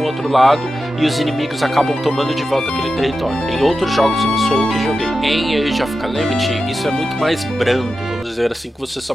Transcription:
Already playing: C3 G5
0.08 E4 G4
0.22 C4 E4 A5
0.37 B2 D4 G4 G5
0.51 F4 B4 A5
0.66 D4 G4 G5
0.80 F4 B4 F5
0.95 D4 G4 E5
1.10 F4 B4
1.24 D4 G4
1.39 F4 B4 D5
1.52 C3 C4 G4 G5
1.68 E4 C5
1.82 C4 G4
1.96 E4 C5 B5
2.10 C4 G4 C6
2.24 E4 C5
2.38 C4 G4
2.54 E4 C5 D6
2.67 E2 C4 G4 C6
2.82 E4 C5
2.97 C4 G4 F5
3.12 E4 C5 G5
3.26 C4 G4 A5
3.41 E4 C5
3.55 C4 G4
3.69 E4 C5 B5
3.83 A2 C#4 G4 C#6
3.97 E4 A4
4.12 C#4 G4
4.26 E4 A4
4.40 C#4 G4
4.55 E4 A4
4.70 C#4 G4 B5
4.84 E4 A4 G5
4.98 D2 D4 F4 A5
5.12 C4 D4
5.28 D4 F4
5.42 C4 D4
5.56 D4 F4
5.71 C4 D4
5.85 D4 F4
6.00 C4 D4
6.14 G2 D4 F4 E5
6.29 B3 G4
6.43 D4 F4
6.59 B3 G4 F5
6.73 C3 G3 E4 G5
6.88 C4 G4
7.03 G3 E4
7.18 C4 G4 E5
7.33 G2 D4 G4 D5
7.49 B3 B4
7.64 D4 G4
7.79 B3 B4
7.93 F4 G4
8.09 B4

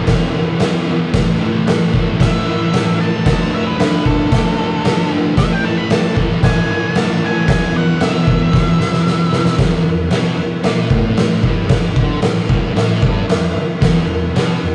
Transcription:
0.07 E2 B2 E3, kick, snare, crash
0.33 E2 B2 E3
0.60 E2 B2 E3, snare, crash
0.86 E2 B2 E3
1.12 A2 E3 A3, kick, snare, crash
1.40 A2 E3 A3
1.66 A2 E3 A3, snare, crash
1.93 A2 E3 A3, kick
2.18 A2 E3 A3, kick, snare, crash
2.22 E5
2.44 A2 E3 A3
2.71 A2 E3 A3, snare, crash
2.97 A2 E3 A3 A5
3.25 D3 A3 D4 A5, kick, snare, crash
3.52 D3 A3 D4 E5
3.67 B4
3.77 D3 A3 D4, snare, crash
4.03 D3 A3 D4 A4, kick
4.30 D3 A3 D4, kick, snare, crash
4.56 D3 A3 D4
4.83 D3 A3 D4, snare, crash
5.09 D3 A3 D4
5.36 A2 E3 A3 E5, kick, snare, crash
5.53 G5
5.63 A2 E3 A3 A5
5.78 B5
5.89 A2 E3 A3 A5, snare, crash
6.15 A2 E3 A3, kick
6.42 A2 E3 A3 G#5, kick, snare, crash
6.68 A2 E3 A3
6.95 A2 E3 A3 A5, snare, crash
7.21 A2 E3 A3
7.26 G#5
7.46 E2 B2 E3, kick, snare, crash
7.52 G#5
7.72 E2 B2 E3
7.77 F#5
7.99 E2 B2 E3 E5, snare, crash
8.27 E2 B2 E3, kick
8.52 E2 B2 E3, kick, snare
8.79 E2 B2 E3, snare
8.93 snare
9.05 E2 B2 E3, snare
9.31 E2 B2 E3, snare
9.45 snare
9.58 E2, kick, snare, crash
9.84 E2
10.10 B2, snare, crash
10.37 E2
10.63 A#2, snare, crash
10.90 A2, kick
11.17 snare, crash
11.42 G2, kick
11.69 kick, snare, crash
11.96 D3, kick
12.22 A2, snare, crash
12.49 G2, kick
12.74 A2, snare, crash
13.02 G2, kick
13.28 E2, snare, crash
13.55 muted distorted electric guitar stroke
13.80 E2, kick, snare, crash
14.08 E2
14.34 B2, snare, crash
14.60 E2

